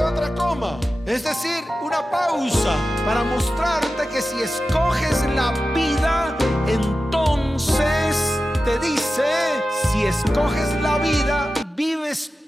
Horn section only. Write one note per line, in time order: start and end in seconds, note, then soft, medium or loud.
2.54 3.79 C4 medium
2.54 3.79 F4 medium
2.54 3.37 G#4 medium
3.43 3.84 A#4 medium
3.84 5.08 D#4 medium
3.84 5.08 F4 medium
3.84 5.13 C5 medium
5.11 6.80 A#3 medium
5.11 6.80 D#4 medium
5.11 6.83 G4 medium
7.69 8.94 C4 medium
7.69 8.95 D#4 medium
7.69 8.53 G#4 loud
8.57 8.96 A#4 medium
8.99 10.24 D#4 medium
8.99 10.24 G#4 medium
8.99 10.28 C5 loud
10.28 11.63 D4 medium
10.28 11.63 G4 medium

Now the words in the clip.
otra coma. Es decir, una pausa para mostrarte que si escoges la vida, entonces te dice, si escoges la vida, vives